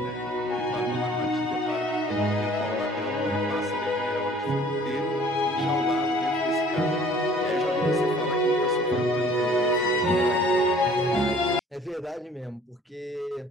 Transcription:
Already playing: B2 F#4 B4
0.13 D#4 F#4
0.52 G#5
0.90 B2 D#4 F#5
1.30 D#4 F#4
1.70 E5
2.09 G#2 D#4 G#4 B4 D#5
2.52 D#4 G#4 E5
2.62 D#5
2.70 C#5
2.80 D#5
2.88 C#5
3.26 G#2 B4
3.70 D#4 G#4
4.45 C#3 G#4 B4
4.86 E4 G#4
5.23 G#5
5.61 C#3 E4 F#5
6.00 E4 G#4
6.35 E5
6.73 D#3 F#4 B4 D#5
7.11 F#4 B4
7.47 C#5
7.82 D#3 G#4 B4
8.19 F#4 B4
8.57 G#4
8.93 B2 F#4 D#5
9.29 A4 B4
9.68 B5
10.04 E2 G#4 C#5 A#5
10.40 G#4 C#5
10.77 G#5
11.14 C#2 F4 F5
11.48 G#4 B4

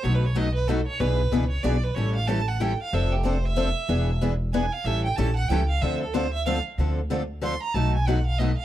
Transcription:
0.04 B1 B2 F#3 A3 D#4 F#4 B4 C#5
0.15 B4
0.26 C#5
0.35 B2 F#3 A3 D#4 F#4 B4 D#5
0.55 B4
0.68 B2 F#3 A3 D#4 F#4 A4 B4
0.87 C#5
1.00 B1 B2 E3 B3 D4 G#4 B4
1.32 C#2 B2 E3 B3 D4 G#4 B4
1.49 C#5
1.63 B1 B2 E3 B3 D4 G#4 B4 D5
1.84 B4
1.95 A1 E3 G3 C#4 E4 A4 C#5
2.15 F5
2.28 E3 G3 C#4 E4 A4 A5
2.48 F#5
2.60 E3 G3 C#4 E4 A4 G5
2.82 F5
2.93 F1 F3 C4 D4 A4 E5
3.12 G4
3.23 F3 C4 D4 A4 C5
3.46 E5
3.56 F3 C4 D4 A4
3.88 E1 E3 B3 D4 G#4 B4
4.22 E3 B3 D4 G#4 B4
4.53 E3 B3 D4 G#4 B4 G#5
4.73 F5
4.84 A1 E3 G3 C#4 E4 A4 E5
5.04 G5
5.16 A#1 E3 G3 C#4 E4 A4 A5
5.36 F#5
5.48 C#2 E3 G3 C#4 E4 A4 G5
5.69 F5
5.81 D2 D3 F3 A3 C4 D4 F4 A4 E5
6.02 A4
6.14 D3 F3 A3 C4 D4 F4 A4 C5
6.33 E5
6.46 D3 F3 A3 C4 D4 F4 A4 F5
6.78 D2 D3 F3 A3 C4 D4 F4 A4
7.10 D3 F3 A3 C4 D4 F4 A4
7.41 D3 F3 A3 C4 D4 F4 A4 C6
7.62 A#5
7.74 B1 B2 F#3 A3 D#4 F#4 B4 A5
7.95 G#5
8.08 B2 F#3 A3 D#4 F#4 B4 F#5
8.26 F5
8.39 B2 F#3 A3 D#4 F#4 B4 D#5
8.58 F5

